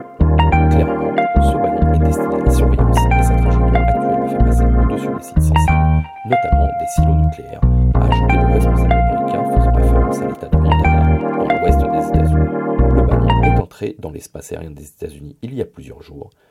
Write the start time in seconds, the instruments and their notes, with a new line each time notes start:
Already playing: clean electric guitar F5
0.20 fingered electric bass D#2, tonewheel organ D#3 G3 A#3 C#4 F4
0.39 clean electric guitar A#5
0.52 fingered electric bass D#2, clean electric guitar G5
1.18 clean electric guitar F5
1.34 fingered electric bass C#2, tonewheel organ D#3 G3 A#3 C#4 F4
1.82 fingered electric bass D#2
1.99 tonewheel organ D#3 G3 A#3 C#4 F4
2.46 fingered electric bass B1
2.77 fingered electric bass A#1, tonewheel organ C#3 G#3 A#3 C4 F4
2.97 clean electric guitar A#5
3.11 clean electric guitar G5
3.75 clean electric guitar F5
3.94 tonewheel organ C#3 G#3 A#3 C4 F4
4.40 fingered electric bass A#1
4.58 tonewheel organ C#3 G#3 A#3 C4 F4
5.37 fingered electric bass D#2
5.56 clean electric guitar A#5
5.68 fingered electric bass D#2, clean electric guitar G5
6.32 clean electric guitar F5
6.52 fingered electric bass C#2
6.98 fingered electric bass D#2
7.63 fingered electric bass B1
7.93 fingered electric bass A#1, tonewheel organ C#3 G#3 A#3 C4 F4
8.12 clean electric guitar A#5
8.29 clean electric guitar G5
8.91 clean electric guitar F5
9.10 tonewheel organ C#3 G#3 A#3 C4 F4
9.56 fingered electric bass A#1
9.74 tonewheel organ C#3 G#3 A#3 C4 F4
10.52 fingered electric bass D#2, tonewheel organ D#3 G3 A#3 C#4 F4
10.72 clean electric guitar A#5
10.85 fingered electric bass D#2, clean electric guitar G5
11.50 clean electric guitar F5
11.66 fingered electric bass C#2, tonewheel organ D#3 G3 A#3 C#4 F4
12.14 fingered electric bass D#2
12.32 tonewheel organ D#3 G3 A#3 C#4 F4
12.79 fingered electric bass B1
13.10 fingered electric bass A#1, tonewheel organ C#3 G#3 A#3 C4 F4
13.30 clean electric guitar A#5
13.43 clean electric guitar G5